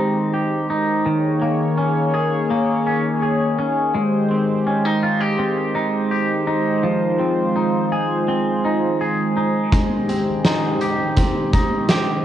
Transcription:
Already playing: D#3 G#3 C4 D#4 G4 C5
0.34 G4
0.70 D#4
1.06 D#3 A#3 G#4 C#5
1.42 A#3
1.78 C#4
2.14 G#4
2.51 A#3
2.87 C#4
3.23 G#4
3.59 C#4
3.95 G#3 G4 C5
4.31 C4
4.67 C#4
4.85 D#4
5.03 F4
5.21 G4
5.39 C4
5.75 D#4
6.11 G4
6.47 D#4
6.83 D#3 F3 F4
7.20 C4
7.56 D#4
7.92 G#4
8.28 C4
8.64 D#4
9.01 G#4
9.37 D#4
9.72 G#3 G4, kick, closed hi-hat
10.09 C4, closed hi-hat
10.45 D#4, snare, closed hi-hat
10.81 G4, closed hi-hat
11.17 C4, kick, closed hi-hat
11.53 D#4, kick, closed hi-hat
11.89 G4, snare, closed hi-hat

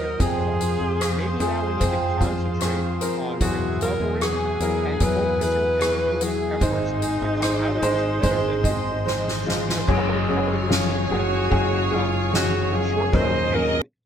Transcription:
Already playing: D#2 D#3 F#3 A#3 D#4 F#4 G#4 A#4 C5 D#5 F#5 D#6
0.19 F2 C3 F3 G#3 C4 G#4 C5 F5 C6, kick, closed hi-hat
0.60 F3 C4 G#4, closed hi-hat
0.81 F2
1.00 F3 C4 G#4, cross-stick, closed hi-hat
1.39 F2 F3 G#3 C4 G#4, closed hi-hat
1.80 F2 C3 F3 G#3 C4 G#4, kick, closed hi-hat
2.20 F3 G#3 C4 F4 G#4, kick, closed hi-hat
2.60 F3 G#3 C4 G#4, cross-stick, closed hi-hat
3.01 F3 C4 A#4, closed hi-hat
3.39 E2 B2 E3 F#3 B3 E4 F#4 G#4 E5 F#5 G#5, kick, closed hi-hat
3.80 F#3 B3 E4 F#4 G#4 A#4, closed hi-hat
4.00 E2
4.21 F#3 E4 G#4, cross-stick, closed hi-hat
4.60 E2 F#3 B3 E4 G#4 A#4, closed hi-hat
5.00 E2 E3 F#3 B3 E4 G#4 B4, kick, closed hi-hat
5.39 F#3 B3 E4 G#4 B4, closed hi-hat
5.79 F#3 B3 E4 G#4, cross-stick, closed hi-hat
6.21 F#3 E4 F#4 G#4, closed hi-hat
6.60 G#1 G#2 D#3 G#3 C4 D#4 G#4 C5 D#5 C6, kick, closed hi-hat
6.64 D#4
7.01 G#3 D#4 G#4, closed hi-hat
7.21 G#1
7.42 G#3 D#4 C5, cross-stick, closed hi-hat
7.81 G#1 G#3 C4 D#4 G#4 C5, closed hi-hat
8.22 G#1 G#2 D#3 G#3 C4 D#4 G#4 C5, kick, closed hi-hat
8.63 G#3 C4 D#4 G#4 D#5, kick, closed hi-hat
9.04 G#3 C4 D#4 G#4 C5, snare
9.28 snare
9.46 G#3 D#4 F4, snare
9.69 snare
9.87 F#1 C#3 F#3 G#3 C#4 F#4 G#4 C#5 G#5, kick, crash
10.28 F#3 G#3 C#4 F#4 G#4, ride
10.69 F#3 G#3 C#4 F4 F#4, snare, ride
11.09 F#1 F#3 G#3 C#4 F#4 G#4, ride
11.14 F#4
11.50 F#1 F#3 G#3 C#4 G#4, kick, ride
11.91 F#3 G#3 C#4 F4 G#4
12.31 F#3 G#3 C#4 D#4 F#4, snare, ride
12.72 F#3 G#3 C#4 F4 G#4, ride
13.12 D#2 A#2 D#3 F#3 A#3 C#4 D#4 F#4 A#4 C5 D#5, kick, ride
13.52 F#3 A#3 C#4 D#4 F#4 A#4, ride

